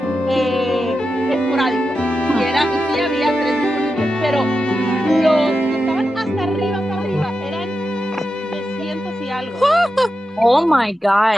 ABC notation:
X:1
M:6/8
L:1/16
Q:3/8=53
K:G
V:1 name="Harp"
[Ddf]3 F D C F F D F A A | E d3 E d3 E2 B B | A a2 c' A g c c A c e e | z12 |
z12 |]
V:2 name="Violin"
c6 A2 B2 A2 | G6 B2 A2 G2 | F6 E3 z3 | B12- |
B12 |]
V:3 name="Felt piano"
F,,2 D2 F2 A2 d2 F2 | E,,2 D2 G2 B2 d2 G2 | A,,2 C2 G,2 c2 G2 C2 | [G,,G,DGBf]12- |
[G,,G,DGBf]12 |]
V:4 name="Cello"
A,4 B,2 C6 | E6 D6 | A,4 B,2 C6 | G,12- |
G,12 |]